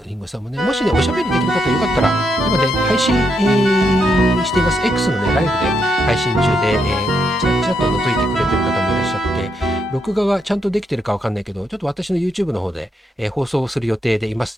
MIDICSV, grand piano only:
0, 0, Header, 1, 2, 480
1, 0, Start_track
1, 0, Key_signature, 1, "minor"
1, 0, Tempo, 361664
1, 1220, Time_signature, 3, 2, 24, 8
1, 15944, End_track
2, 0, Start_track
2, 0, Title_t, "Grand piano"
2, 0, Program_c, 0, 0
2, 1230, Note_on_c, 0, 52, 70
2, 1230, Note_on_c, 0, 55, 51
2, 1231, Note_on_c, 0, 40, 60
2, 1235, Note_on_c, 0, 59, 51
2, 1235, Note_on_c, 0, 67, 63
2, 1430, Note_off_c, 0, 55, 0
2, 1431, Note_off_c, 0, 40, 0
2, 1431, Note_off_c, 0, 52, 0
2, 1433, Note_off_c, 0, 59, 0
2, 1433, Note_off_c, 0, 67, 0
2, 1713, Note_on_c, 0, 52, 36
2, 1714, Note_on_c, 0, 47, 44
2, 1717, Note_on_c, 0, 35, 44
2, 1719, Note_on_c, 0, 55, 35
2, 1719, Note_on_c, 0, 59, 37
2, 1719, Note_on_c, 0, 67, 42
2, 1911, Note_off_c, 0, 52, 0
2, 1912, Note_off_c, 0, 47, 0
2, 1913, Note_off_c, 0, 35, 0
2, 1914, Note_off_c, 0, 55, 0
2, 1914, Note_off_c, 0, 59, 0
2, 1914, Note_off_c, 0, 67, 0
2, 2194, Note_on_c, 0, 52, 44
2, 2198, Note_on_c, 0, 40, 47
2, 2199, Note_on_c, 0, 55, 38
2, 2200, Note_on_c, 0, 59, 32
2, 2204, Note_on_c, 0, 67, 42
2, 2394, Note_off_c, 0, 40, 0
2, 2395, Note_off_c, 0, 52, 0
2, 2395, Note_off_c, 0, 55, 0
2, 2395, Note_off_c, 0, 59, 0
2, 2397, Note_off_c, 0, 67, 0
2, 2498, Note_on_c, 0, 30, 43
2, 2548, Note_on_c, 0, 31, 47
2, 2553, Note_off_c, 0, 30, 0
2, 2607, Note_off_c, 0, 31, 0
2, 2607, Note_on_c, 0, 32, 53
2, 2659, Note_on_c, 0, 45, 64
2, 2659, Note_on_c, 0, 52, 53
2, 2660, Note_on_c, 0, 48, 62
2, 2660, Note_on_c, 0, 57, 53
2, 2661, Note_on_c, 0, 33, 70
2, 2665, Note_on_c, 0, 64, 63
2, 2667, Note_off_c, 0, 32, 0
2, 2864, Note_off_c, 0, 45, 0
2, 2864, Note_off_c, 0, 48, 0
2, 2864, Note_off_c, 0, 52, 0
2, 2864, Note_off_c, 0, 57, 0
2, 2865, Note_off_c, 0, 33, 0
2, 2867, Note_off_c, 0, 64, 0
2, 3146, Note_on_c, 0, 28, 48
2, 3147, Note_on_c, 0, 48, 40
2, 3149, Note_on_c, 0, 52, 37
2, 3150, Note_on_c, 0, 40, 42
2, 3152, Note_on_c, 0, 57, 37
2, 3152, Note_on_c, 0, 64, 45
2, 3344, Note_off_c, 0, 28, 0
2, 3344, Note_off_c, 0, 48, 0
2, 3345, Note_off_c, 0, 52, 0
2, 3346, Note_off_c, 0, 40, 0
2, 3347, Note_off_c, 0, 57, 0
2, 3347, Note_off_c, 0, 64, 0
2, 3624, Note_on_c, 0, 48, 41
2, 3626, Note_on_c, 0, 33, 42
2, 3628, Note_on_c, 0, 52, 36
2, 3628, Note_on_c, 0, 57, 36
2, 3629, Note_on_c, 0, 45, 48
2, 3631, Note_on_c, 0, 64, 43
2, 3821, Note_off_c, 0, 48, 0
2, 3822, Note_off_c, 0, 33, 0
2, 3823, Note_off_c, 0, 52, 0
2, 3823, Note_off_c, 0, 57, 0
2, 3824, Note_off_c, 0, 45, 0
2, 3825, Note_off_c, 0, 64, 0
2, 3914, Note_on_c, 0, 39, 44
2, 3974, Note_off_c, 0, 39, 0
2, 3981, Note_on_c, 0, 40, 49
2, 4034, Note_on_c, 0, 41, 56
2, 4038, Note_off_c, 0, 40, 0
2, 4088, Note_on_c, 0, 48, 61
2, 4090, Note_on_c, 0, 54, 65
2, 4091, Note_on_c, 0, 42, 64
2, 4091, Note_on_c, 0, 57, 58
2, 4094, Note_off_c, 0, 41, 0
2, 4095, Note_on_c, 0, 66, 61
2, 4291, Note_off_c, 0, 48, 0
2, 4292, Note_off_c, 0, 42, 0
2, 4292, Note_off_c, 0, 57, 0
2, 4293, Note_off_c, 0, 54, 0
2, 4294, Note_off_c, 0, 66, 0
2, 4567, Note_on_c, 0, 48, 48
2, 4569, Note_on_c, 0, 36, 47
2, 4570, Note_on_c, 0, 54, 37
2, 4572, Note_on_c, 0, 57, 37
2, 4574, Note_on_c, 0, 66, 49
2, 4770, Note_off_c, 0, 36, 0
2, 4771, Note_off_c, 0, 54, 0
2, 4772, Note_off_c, 0, 48, 0
2, 4772, Note_off_c, 0, 57, 0
2, 4773, Note_off_c, 0, 66, 0
2, 5047, Note_on_c, 0, 48, 41
2, 5051, Note_on_c, 0, 54, 48
2, 5055, Note_on_c, 0, 57, 40
2, 5056, Note_on_c, 0, 42, 50
2, 5056, Note_on_c, 0, 66, 45
2, 5248, Note_off_c, 0, 48, 0
2, 5252, Note_off_c, 0, 42, 0
2, 5252, Note_off_c, 0, 57, 0
2, 5253, Note_off_c, 0, 54, 0
2, 5253, Note_off_c, 0, 66, 0
2, 5352, Note_on_c, 0, 32, 43
2, 5409, Note_off_c, 0, 32, 0
2, 5414, Note_on_c, 0, 33, 47
2, 5469, Note_on_c, 0, 34, 56
2, 5470, Note_off_c, 0, 33, 0
2, 5527, Note_off_c, 0, 34, 0
2, 5532, Note_on_c, 0, 51, 52
2, 5533, Note_on_c, 0, 47, 64
2, 5535, Note_on_c, 0, 54, 56
2, 5538, Note_on_c, 0, 35, 66
2, 5538, Note_on_c, 0, 59, 57
2, 5539, Note_on_c, 0, 66, 68
2, 5729, Note_off_c, 0, 51, 0
2, 5730, Note_off_c, 0, 47, 0
2, 5731, Note_off_c, 0, 54, 0
2, 5732, Note_off_c, 0, 35, 0
2, 5732, Note_off_c, 0, 59, 0
2, 5733, Note_off_c, 0, 66, 0
2, 6003, Note_on_c, 0, 51, 38
2, 6004, Note_on_c, 0, 30, 46
2, 6007, Note_on_c, 0, 54, 38
2, 6008, Note_on_c, 0, 42, 48
2, 6010, Note_on_c, 0, 59, 36
2, 6012, Note_on_c, 0, 66, 45
2, 6207, Note_off_c, 0, 30, 0
2, 6207, Note_off_c, 0, 51, 0
2, 6209, Note_off_c, 0, 42, 0
2, 6209, Note_off_c, 0, 54, 0
2, 6210, Note_off_c, 0, 59, 0
2, 6212, Note_off_c, 0, 66, 0
2, 6488, Note_on_c, 0, 51, 36
2, 6491, Note_on_c, 0, 47, 45
2, 6491, Note_on_c, 0, 54, 36
2, 6492, Note_on_c, 0, 35, 48
2, 6493, Note_on_c, 0, 59, 35
2, 6494, Note_on_c, 0, 66, 46
2, 6693, Note_off_c, 0, 51, 0
2, 6694, Note_off_c, 0, 47, 0
2, 6694, Note_off_c, 0, 54, 0
2, 6695, Note_off_c, 0, 35, 0
2, 6695, Note_off_c, 0, 59, 0
2, 6696, Note_off_c, 0, 66, 0
2, 6973, Note_on_c, 0, 50, 63
2, 6975, Note_on_c, 0, 54, 45
2, 6977, Note_on_c, 0, 57, 47
2, 6977, Note_on_c, 0, 66, 62
2, 6978, Note_on_c, 0, 38, 68
2, 7180, Note_off_c, 0, 50, 0
2, 7180, Note_off_c, 0, 54, 0
2, 7180, Note_off_c, 0, 66, 0
2, 7181, Note_off_c, 0, 38, 0
2, 7181, Note_off_c, 0, 57, 0
2, 7450, Note_on_c, 0, 50, 35
2, 7456, Note_on_c, 0, 54, 32
2, 7456, Note_on_c, 0, 57, 37
2, 7459, Note_on_c, 0, 33, 42
2, 7459, Note_on_c, 0, 45, 46
2, 7464, Note_on_c, 0, 66, 44
2, 7660, Note_off_c, 0, 50, 0
2, 7663, Note_off_c, 0, 54, 0
2, 7663, Note_off_c, 0, 57, 0
2, 7664, Note_off_c, 0, 33, 0
2, 7665, Note_off_c, 0, 45, 0
2, 7667, Note_off_c, 0, 66, 0
2, 7934, Note_on_c, 0, 50, 47
2, 7936, Note_on_c, 0, 38, 43
2, 7936, Note_on_c, 0, 54, 36
2, 7939, Note_on_c, 0, 57, 37
2, 7943, Note_on_c, 0, 66, 40
2, 8142, Note_off_c, 0, 38, 0
2, 8142, Note_off_c, 0, 54, 0
2, 8143, Note_off_c, 0, 50, 0
2, 8144, Note_off_c, 0, 57, 0
2, 8146, Note_off_c, 0, 66, 0
2, 8426, Note_on_c, 0, 49, 58
2, 8430, Note_on_c, 0, 42, 67
2, 8430, Note_on_c, 0, 54, 68
2, 8430, Note_on_c, 0, 66, 61
2, 8432, Note_on_c, 0, 58, 48
2, 8627, Note_off_c, 0, 49, 0
2, 8630, Note_off_c, 0, 42, 0
2, 8630, Note_off_c, 0, 54, 0
2, 8630, Note_off_c, 0, 58, 0
2, 8630, Note_off_c, 0, 66, 0
2, 8904, Note_on_c, 0, 49, 51
2, 8907, Note_on_c, 0, 37, 50
2, 8908, Note_on_c, 0, 66, 43
2, 8909, Note_on_c, 0, 54, 36
2, 8909, Note_on_c, 0, 58, 36
2, 9104, Note_off_c, 0, 49, 0
2, 9105, Note_off_c, 0, 37, 0
2, 9106, Note_off_c, 0, 54, 0
2, 9106, Note_off_c, 0, 58, 0
2, 9106, Note_off_c, 0, 66, 0
2, 9382, Note_on_c, 0, 49, 41
2, 9384, Note_on_c, 0, 42, 48
2, 9386, Note_on_c, 0, 54, 50
2, 9388, Note_on_c, 0, 58, 37
2, 9391, Note_on_c, 0, 66, 50
2, 9581, Note_off_c, 0, 49, 0
2, 9583, Note_off_c, 0, 42, 0
2, 9584, Note_off_c, 0, 54, 0
2, 9584, Note_off_c, 0, 58, 0
2, 9586, Note_off_c, 0, 66, 0
2, 9851, Note_on_c, 0, 51, 56
2, 9852, Note_on_c, 0, 35, 71
2, 9852, Note_on_c, 0, 54, 54
2, 9855, Note_on_c, 0, 47, 78
2, 9856, Note_on_c, 0, 59, 56
2, 9860, Note_on_c, 0, 66, 70
2, 10054, Note_off_c, 0, 51, 0
2, 10055, Note_off_c, 0, 35, 0
2, 10055, Note_off_c, 0, 54, 0
2, 10056, Note_off_c, 0, 47, 0
2, 10057, Note_off_c, 0, 59, 0
2, 10059, Note_off_c, 0, 66, 0
2, 10330, Note_on_c, 0, 51, 41
2, 10332, Note_on_c, 0, 59, 38
2, 10333, Note_on_c, 0, 54, 42
2, 10336, Note_on_c, 0, 30, 51
2, 10336, Note_on_c, 0, 42, 47
2, 10336, Note_on_c, 0, 66, 50
2, 10533, Note_off_c, 0, 51, 0
2, 10534, Note_off_c, 0, 59, 0
2, 10535, Note_off_c, 0, 54, 0
2, 10536, Note_off_c, 0, 30, 0
2, 10536, Note_off_c, 0, 42, 0
2, 10536, Note_off_c, 0, 66, 0
2, 10808, Note_on_c, 0, 51, 40
2, 10810, Note_on_c, 0, 54, 37
2, 10813, Note_on_c, 0, 59, 37
2, 10814, Note_on_c, 0, 35, 46
2, 10817, Note_on_c, 0, 47, 49
2, 10817, Note_on_c, 0, 66, 47
2, 11012, Note_off_c, 0, 51, 0
2, 11013, Note_off_c, 0, 54, 0
2, 11015, Note_off_c, 0, 35, 0
2, 11015, Note_off_c, 0, 59, 0
2, 11017, Note_off_c, 0, 47, 0
2, 11017, Note_off_c, 0, 66, 0
2, 11117, Note_on_c, 0, 37, 44
2, 11175, Note_off_c, 0, 37, 0
2, 11184, Note_on_c, 0, 38, 48
2, 11238, Note_off_c, 0, 38, 0
2, 11253, Note_on_c, 0, 39, 55
2, 11303, Note_off_c, 0, 39, 0
2, 11308, Note_on_c, 0, 52, 72
2, 11310, Note_on_c, 0, 40, 66
2, 11311, Note_on_c, 0, 59, 51
2, 11313, Note_on_c, 0, 55, 56
2, 11316, Note_on_c, 0, 66, 64
2, 11502, Note_off_c, 0, 40, 0
2, 11502, Note_off_c, 0, 52, 0
2, 11503, Note_off_c, 0, 55, 0
2, 11503, Note_off_c, 0, 59, 0
2, 11505, Note_off_c, 0, 66, 0
2, 11777, Note_on_c, 0, 52, 39
2, 11781, Note_on_c, 0, 55, 37
2, 11782, Note_on_c, 0, 47, 46
2, 11782, Note_on_c, 0, 59, 36
2, 11785, Note_on_c, 0, 35, 49
2, 11787, Note_on_c, 0, 66, 43
2, 11977, Note_off_c, 0, 52, 0
2, 11978, Note_off_c, 0, 55, 0
2, 11979, Note_off_c, 0, 47, 0
2, 11979, Note_off_c, 0, 59, 0
2, 11980, Note_off_c, 0, 35, 0
2, 11981, Note_off_c, 0, 66, 0
2, 12262, Note_on_c, 0, 52, 48
2, 12266, Note_on_c, 0, 40, 43
2, 12268, Note_on_c, 0, 55, 34
2, 12270, Note_on_c, 0, 59, 36
2, 12272, Note_on_c, 0, 66, 44
2, 12464, Note_off_c, 0, 52, 0
2, 12465, Note_off_c, 0, 40, 0
2, 12466, Note_off_c, 0, 55, 0
2, 12467, Note_off_c, 0, 59, 0
2, 12468, Note_off_c, 0, 66, 0
2, 12763, Note_on_c, 0, 66, 44
2, 12764, Note_on_c, 0, 64, 39
2, 12766, Note_on_c, 0, 55, 37
2, 12767, Note_on_c, 0, 40, 41
2, 12954, Note_off_c, 0, 66, 0
2, 12955, Note_off_c, 0, 64, 0
2, 12956, Note_off_c, 0, 40, 0
2, 12956, Note_off_c, 0, 55, 0
2, 15944, End_track
0, 0, End_of_file